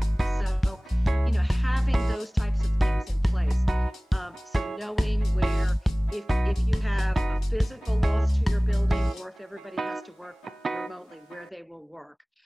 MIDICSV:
0, 0, Header, 1, 5, 480
1, 0, Start_track
1, 0, Key_signature, 5, "minor"
1, 0, Tempo, 870954
1, 1308, Time_signature, 4, 2, 24, 8
1, 6333, End_track
2, 0, Start_track
2, 0, Title_t, "Clean electric guitar"
2, 0, Program_c, 0, 27
2, 108, Note_on_c, 0, 63, 77
2, 110, Note_on_c, 0, 66, 73
2, 112, Note_on_c, 0, 71, 86
2, 216, Note_off_c, 0, 63, 0
2, 218, Note_off_c, 0, 66, 0
2, 218, Note_off_c, 0, 71, 0
2, 590, Note_on_c, 0, 64, 77
2, 591, Note_on_c, 0, 68, 80
2, 595, Note_on_c, 0, 73, 88
2, 698, Note_off_c, 0, 64, 0
2, 698, Note_off_c, 0, 68, 0
2, 700, Note_off_c, 0, 73, 0
2, 1068, Note_on_c, 0, 64, 78
2, 1072, Note_on_c, 0, 68, 78
2, 1074, Note_on_c, 0, 73, 88
2, 1177, Note_off_c, 0, 64, 0
2, 1179, Note_off_c, 0, 68, 0
2, 1180, Note_off_c, 0, 73, 0
2, 1549, Note_on_c, 0, 63, 69
2, 1551, Note_on_c, 0, 66, 87
2, 1555, Note_on_c, 0, 71, 85
2, 1658, Note_off_c, 0, 63, 0
2, 1658, Note_off_c, 0, 66, 0
2, 1660, Note_off_c, 0, 71, 0
2, 2027, Note_on_c, 0, 63, 75
2, 2031, Note_on_c, 0, 66, 86
2, 2036, Note_on_c, 0, 71, 79
2, 2137, Note_off_c, 0, 63, 0
2, 2138, Note_off_c, 0, 66, 0
2, 2141, Note_off_c, 0, 71, 0
2, 2506, Note_on_c, 0, 64, 77
2, 2509, Note_on_c, 0, 68, 80
2, 2512, Note_on_c, 0, 73, 93
2, 2616, Note_off_c, 0, 64, 0
2, 2618, Note_off_c, 0, 68, 0
2, 2619, Note_off_c, 0, 73, 0
2, 2989, Note_on_c, 0, 64, 89
2, 2993, Note_on_c, 0, 68, 90
2, 2996, Note_on_c, 0, 73, 90
2, 3098, Note_off_c, 0, 64, 0
2, 3100, Note_off_c, 0, 68, 0
2, 3101, Note_off_c, 0, 73, 0
2, 3468, Note_on_c, 0, 63, 82
2, 3473, Note_on_c, 0, 66, 94
2, 3476, Note_on_c, 0, 71, 92
2, 3578, Note_off_c, 0, 63, 0
2, 3580, Note_off_c, 0, 66, 0
2, 3581, Note_off_c, 0, 71, 0
2, 3945, Note_on_c, 0, 63, 89
2, 3949, Note_on_c, 0, 66, 92
2, 3953, Note_on_c, 0, 71, 84
2, 4056, Note_off_c, 0, 63, 0
2, 4058, Note_off_c, 0, 66, 0
2, 4060, Note_off_c, 0, 71, 0
2, 4426, Note_on_c, 0, 64, 75
2, 4429, Note_on_c, 0, 68, 80
2, 4433, Note_on_c, 0, 73, 72
2, 4537, Note_off_c, 0, 64, 0
2, 4538, Note_off_c, 0, 68, 0
2, 4540, Note_off_c, 0, 73, 0
2, 4910, Note_on_c, 0, 64, 79
2, 4913, Note_on_c, 0, 68, 87
2, 4918, Note_on_c, 0, 73, 86
2, 5019, Note_off_c, 0, 64, 0
2, 5020, Note_off_c, 0, 68, 0
2, 5023, Note_off_c, 0, 73, 0
2, 5388, Note_on_c, 0, 63, 75
2, 5393, Note_on_c, 0, 66, 86
2, 5394, Note_on_c, 0, 71, 80
2, 5498, Note_off_c, 0, 63, 0
2, 5500, Note_off_c, 0, 66, 0
2, 5501, Note_off_c, 0, 71, 0
2, 5869, Note_on_c, 0, 63, 71
2, 5873, Note_on_c, 0, 66, 80
2, 5876, Note_on_c, 0, 71, 84
2, 5979, Note_off_c, 0, 63, 0
2, 5981, Note_off_c, 0, 66, 0
2, 5982, Note_off_c, 0, 71, 0
2, 6333, End_track
3, 0, Start_track
3, 0, Title_t, "Sub bass"
3, 0, Program_c, 1, 38
3, 0, Note_on_c, 1, 32, 101
3, 80, Note_off_c, 1, 32, 0
3, 110, Note_on_c, 1, 30, 89
3, 320, Note_off_c, 1, 30, 0
3, 498, Note_on_c, 1, 34, 92
3, 581, Note_off_c, 1, 34, 0
3, 590, Note_on_c, 1, 37, 84
3, 800, Note_off_c, 1, 37, 0
3, 831, Note_on_c, 1, 34, 88
3, 1164, Note_off_c, 1, 34, 0
3, 1312, Note_on_c, 1, 32, 94
3, 1645, Note_off_c, 1, 32, 0
3, 1701, Note_on_c, 1, 30, 91
3, 1794, Note_on_c, 1, 35, 91
3, 1802, Note_off_c, 1, 30, 0
3, 2126, Note_off_c, 1, 35, 0
3, 2752, Note_on_c, 1, 32, 103
3, 3173, Note_off_c, 1, 32, 0
3, 3234, Note_on_c, 1, 32, 84
3, 3355, Note_off_c, 1, 32, 0
3, 3474, Note_on_c, 1, 35, 78
3, 3596, Note_off_c, 1, 35, 0
3, 3617, Note_on_c, 1, 34, 87
3, 3701, Note_off_c, 1, 34, 0
3, 3714, Note_on_c, 1, 32, 83
3, 3923, Note_off_c, 1, 32, 0
3, 3952, Note_on_c, 1, 30, 81
3, 4162, Note_off_c, 1, 30, 0
3, 4338, Note_on_c, 1, 34, 96
3, 4422, Note_off_c, 1, 34, 0
3, 4431, Note_on_c, 1, 37, 94
3, 4641, Note_off_c, 1, 37, 0
3, 4671, Note_on_c, 1, 34, 99
3, 5006, Note_off_c, 1, 34, 0
3, 6333, End_track
4, 0, Start_track
4, 0, Title_t, "Muted clean electric guitar strokes"
4, 9, Note_on_c, 9, 29, 48
4, 64, Note_off_c, 9, 29, 0
4, 1933, Note_on_c, 9, 29, 37
4, 1988, Note_off_c, 9, 29, 0
4, 3850, Note_on_c, 9, 29, 36
4, 3905, Note_off_c, 9, 29, 0
4, 5769, Note_on_c, 9, 29, 46
4, 5825, Note_off_c, 9, 29, 0
4, 6333, End_track
5, 0, Start_track
5, 0, Title_t, "Drums"
5, 9, Note_on_c, 9, 42, 61
5, 64, Note_off_c, 9, 42, 0
5, 107, Note_on_c, 9, 36, 92
5, 111, Note_on_c, 9, 42, 67
5, 162, Note_off_c, 9, 36, 0
5, 166, Note_off_c, 9, 42, 0
5, 254, Note_on_c, 9, 42, 53
5, 309, Note_off_c, 9, 42, 0
5, 349, Note_on_c, 9, 36, 101
5, 353, Note_on_c, 9, 42, 85
5, 404, Note_off_c, 9, 36, 0
5, 408, Note_off_c, 9, 42, 0
5, 490, Note_on_c, 9, 42, 43
5, 545, Note_off_c, 9, 42, 0
5, 585, Note_on_c, 9, 36, 83
5, 588, Note_on_c, 9, 42, 64
5, 641, Note_off_c, 9, 36, 0
5, 644, Note_off_c, 9, 42, 0
5, 731, Note_on_c, 9, 42, 38
5, 786, Note_off_c, 9, 42, 0
5, 827, Note_on_c, 9, 36, 98
5, 828, Note_on_c, 9, 37, 101
5, 830, Note_on_c, 9, 42, 97
5, 882, Note_off_c, 9, 36, 0
5, 883, Note_off_c, 9, 37, 0
5, 885, Note_off_c, 9, 42, 0
5, 972, Note_on_c, 9, 42, 51
5, 1028, Note_off_c, 9, 42, 0
5, 1069, Note_on_c, 9, 46, 68
5, 1070, Note_on_c, 9, 36, 88
5, 1124, Note_off_c, 9, 46, 0
5, 1125, Note_off_c, 9, 36, 0
5, 1213, Note_on_c, 9, 42, 60
5, 1268, Note_off_c, 9, 42, 0
5, 1308, Note_on_c, 9, 36, 117
5, 1309, Note_on_c, 9, 42, 90
5, 1363, Note_off_c, 9, 36, 0
5, 1364, Note_off_c, 9, 42, 0
5, 1450, Note_on_c, 9, 42, 50
5, 1505, Note_off_c, 9, 42, 0
5, 1548, Note_on_c, 9, 36, 84
5, 1549, Note_on_c, 9, 42, 60
5, 1603, Note_off_c, 9, 36, 0
5, 1604, Note_off_c, 9, 42, 0
5, 1690, Note_on_c, 9, 42, 57
5, 1745, Note_off_c, 9, 42, 0
5, 1789, Note_on_c, 9, 36, 111
5, 1790, Note_on_c, 9, 37, 89
5, 1790, Note_on_c, 9, 42, 80
5, 1844, Note_off_c, 9, 36, 0
5, 1845, Note_off_c, 9, 37, 0
5, 1846, Note_off_c, 9, 42, 0
5, 1931, Note_on_c, 9, 42, 58
5, 1986, Note_off_c, 9, 42, 0
5, 2028, Note_on_c, 9, 36, 93
5, 2030, Note_on_c, 9, 42, 65
5, 2083, Note_off_c, 9, 36, 0
5, 2085, Note_off_c, 9, 42, 0
5, 2172, Note_on_c, 9, 42, 58
5, 2227, Note_off_c, 9, 42, 0
5, 2270, Note_on_c, 9, 36, 112
5, 2271, Note_on_c, 9, 42, 77
5, 2325, Note_off_c, 9, 36, 0
5, 2326, Note_off_c, 9, 42, 0
5, 2408, Note_on_c, 9, 42, 46
5, 2463, Note_off_c, 9, 42, 0
5, 2505, Note_on_c, 9, 36, 85
5, 2505, Note_on_c, 9, 42, 66
5, 2506, Note_on_c, 9, 37, 62
5, 2560, Note_off_c, 9, 42, 0
5, 2561, Note_off_c, 9, 36, 0
5, 2561, Note_off_c, 9, 37, 0
5, 2650, Note_on_c, 9, 42, 46
5, 2705, Note_off_c, 9, 42, 0
5, 2747, Note_on_c, 9, 37, 114
5, 2748, Note_on_c, 9, 36, 109
5, 2748, Note_on_c, 9, 42, 90
5, 2802, Note_off_c, 9, 37, 0
5, 2803, Note_off_c, 9, 36, 0
5, 2804, Note_off_c, 9, 42, 0
5, 2892, Note_on_c, 9, 42, 55
5, 2947, Note_off_c, 9, 42, 0
5, 2991, Note_on_c, 9, 36, 84
5, 2991, Note_on_c, 9, 46, 81
5, 3046, Note_off_c, 9, 36, 0
5, 3046, Note_off_c, 9, 46, 0
5, 3133, Note_on_c, 9, 42, 64
5, 3189, Note_off_c, 9, 42, 0
5, 3230, Note_on_c, 9, 36, 119
5, 3232, Note_on_c, 9, 42, 86
5, 3285, Note_off_c, 9, 36, 0
5, 3287, Note_off_c, 9, 42, 0
5, 3374, Note_on_c, 9, 42, 54
5, 3429, Note_off_c, 9, 42, 0
5, 3470, Note_on_c, 9, 36, 84
5, 3473, Note_on_c, 9, 42, 70
5, 3525, Note_off_c, 9, 36, 0
5, 3528, Note_off_c, 9, 42, 0
5, 3613, Note_on_c, 9, 42, 53
5, 3668, Note_off_c, 9, 42, 0
5, 3710, Note_on_c, 9, 36, 102
5, 3710, Note_on_c, 9, 37, 83
5, 3711, Note_on_c, 9, 42, 67
5, 3765, Note_off_c, 9, 36, 0
5, 3766, Note_off_c, 9, 37, 0
5, 3766, Note_off_c, 9, 42, 0
5, 3849, Note_on_c, 9, 42, 59
5, 3904, Note_off_c, 9, 42, 0
5, 3949, Note_on_c, 9, 36, 92
5, 3950, Note_on_c, 9, 42, 79
5, 4004, Note_off_c, 9, 36, 0
5, 4005, Note_off_c, 9, 42, 0
5, 4090, Note_on_c, 9, 42, 56
5, 4145, Note_off_c, 9, 42, 0
5, 4190, Note_on_c, 9, 36, 97
5, 4190, Note_on_c, 9, 42, 83
5, 4245, Note_off_c, 9, 36, 0
5, 4245, Note_off_c, 9, 42, 0
5, 4328, Note_on_c, 9, 42, 49
5, 4383, Note_off_c, 9, 42, 0
5, 4426, Note_on_c, 9, 42, 61
5, 4427, Note_on_c, 9, 36, 96
5, 4428, Note_on_c, 9, 37, 60
5, 4481, Note_off_c, 9, 42, 0
5, 4482, Note_off_c, 9, 36, 0
5, 4483, Note_off_c, 9, 37, 0
5, 4571, Note_on_c, 9, 42, 39
5, 4626, Note_off_c, 9, 42, 0
5, 4665, Note_on_c, 9, 37, 108
5, 4667, Note_on_c, 9, 42, 90
5, 4668, Note_on_c, 9, 36, 97
5, 4720, Note_off_c, 9, 37, 0
5, 4722, Note_off_c, 9, 42, 0
5, 4723, Note_off_c, 9, 36, 0
5, 4811, Note_on_c, 9, 42, 51
5, 4866, Note_off_c, 9, 42, 0
5, 4908, Note_on_c, 9, 46, 72
5, 4911, Note_on_c, 9, 36, 87
5, 4963, Note_off_c, 9, 46, 0
5, 4966, Note_off_c, 9, 36, 0
5, 5052, Note_on_c, 9, 42, 57
5, 5107, Note_off_c, 9, 42, 0
5, 6333, End_track
0, 0, End_of_file